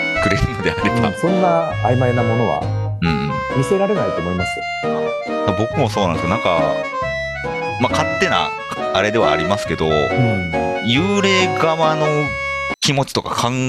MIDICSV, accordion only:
0, 0, Header, 1, 2, 480
1, 0, Start_track
1, 0, Key_signature, 4, "minor"
1, 0, Tempo, 444115
1, 409, Time_signature, 3, 2, 24, 8
1, 5690, Tempo, 437956
1, 13884, End_track
2, 0, Start_track
2, 0, Title_t, "Accordion"
2, 0, Program_c, 0, 21
2, 0, Note_on_c, 0, 78, 108
2, 164, Note_on_c, 0, 76, 108
2, 182, Note_off_c, 0, 78, 0
2, 411, Note_on_c, 0, 67, 83
2, 412, Note_off_c, 0, 76, 0
2, 658, Note_off_c, 0, 67, 0
2, 658, Note_on_c, 0, 70, 77
2, 865, Note_on_c, 0, 72, 82
2, 896, Note_off_c, 0, 70, 0
2, 1361, Note_on_c, 0, 74, 92
2, 1365, Note_off_c, 0, 72, 0
2, 1727, Note_on_c, 0, 75, 63
2, 1732, Note_off_c, 0, 74, 0
2, 1844, Note_on_c, 0, 73, 89
2, 1846, Note_off_c, 0, 75, 0
2, 2764, Note_off_c, 0, 73, 0
2, 3300, Note_on_c, 0, 68, 78
2, 3547, Note_off_c, 0, 68, 0
2, 3553, Note_on_c, 0, 72, 70
2, 3785, Note_on_c, 0, 73, 84
2, 3791, Note_off_c, 0, 72, 0
2, 4274, Note_on_c, 0, 75, 84
2, 4277, Note_off_c, 0, 73, 0
2, 4499, Note_on_c, 0, 73, 86
2, 4515, Note_off_c, 0, 75, 0
2, 4720, Note_off_c, 0, 73, 0
2, 4739, Note_on_c, 0, 77, 87
2, 4961, Note_off_c, 0, 77, 0
2, 4977, Note_on_c, 0, 77, 88
2, 5220, Note_off_c, 0, 77, 0
2, 5227, Note_on_c, 0, 75, 83
2, 5462, Note_on_c, 0, 74, 89
2, 5468, Note_off_c, 0, 75, 0
2, 5625, Note_off_c, 0, 74, 0
2, 5632, Note_on_c, 0, 77, 51
2, 5699, Note_off_c, 0, 77, 0
2, 5715, Note_on_c, 0, 75, 92
2, 6199, Note_off_c, 0, 75, 0
2, 6204, Note_on_c, 0, 68, 87
2, 6305, Note_off_c, 0, 68, 0
2, 6432, Note_on_c, 0, 72, 69
2, 6534, Note_off_c, 0, 72, 0
2, 6661, Note_on_c, 0, 73, 92
2, 7147, Note_off_c, 0, 73, 0
2, 7158, Note_on_c, 0, 75, 110
2, 7391, Note_off_c, 0, 75, 0
2, 7405, Note_on_c, 0, 73, 107
2, 7507, Note_on_c, 0, 72, 62
2, 7509, Note_off_c, 0, 73, 0
2, 7618, Note_on_c, 0, 76, 95
2, 7620, Note_off_c, 0, 72, 0
2, 7977, Note_on_c, 0, 78, 67
2, 7986, Note_off_c, 0, 76, 0
2, 8097, Note_off_c, 0, 78, 0
2, 8101, Note_on_c, 0, 80, 89
2, 8175, Note_off_c, 0, 80, 0
2, 8175, Note_on_c, 0, 78, 79
2, 8248, Note_off_c, 0, 78, 0
2, 8263, Note_on_c, 0, 80, 90
2, 8461, Note_on_c, 0, 78, 77
2, 8470, Note_off_c, 0, 80, 0
2, 8581, Note_off_c, 0, 78, 0
2, 8598, Note_on_c, 0, 76, 96
2, 9065, Note_on_c, 0, 69, 91
2, 9089, Note_off_c, 0, 76, 0
2, 9319, Note_off_c, 0, 69, 0
2, 9326, Note_on_c, 0, 73, 82
2, 9567, Note_off_c, 0, 73, 0
2, 9571, Note_on_c, 0, 75, 90
2, 9747, Note_on_c, 0, 76, 60
2, 9751, Note_off_c, 0, 75, 0
2, 9803, Note_off_c, 0, 76, 0
2, 9808, Note_on_c, 0, 75, 73
2, 10037, Note_on_c, 0, 76, 94
2, 10048, Note_off_c, 0, 75, 0
2, 10253, Note_on_c, 0, 75, 87
2, 10286, Note_off_c, 0, 76, 0
2, 10497, Note_on_c, 0, 73, 72
2, 10510, Note_off_c, 0, 75, 0
2, 10754, Note_off_c, 0, 73, 0
2, 10770, Note_on_c, 0, 76, 89
2, 10991, Note_on_c, 0, 78, 87
2, 11005, Note_off_c, 0, 76, 0
2, 11464, Note_on_c, 0, 80, 98
2, 11483, Note_off_c, 0, 78, 0
2, 11700, Note_on_c, 0, 78, 89
2, 11715, Note_off_c, 0, 80, 0
2, 11920, Note_on_c, 0, 68, 85
2, 11948, Note_off_c, 0, 78, 0
2, 12153, Note_on_c, 0, 72, 82
2, 12179, Note_off_c, 0, 68, 0
2, 12382, Note_on_c, 0, 73, 101
2, 12410, Note_off_c, 0, 72, 0
2, 12871, Note_on_c, 0, 75, 85
2, 12889, Note_off_c, 0, 73, 0
2, 13117, Note_on_c, 0, 73, 96
2, 13130, Note_off_c, 0, 75, 0
2, 13884, Note_off_c, 0, 73, 0
2, 13884, End_track
0, 0, End_of_file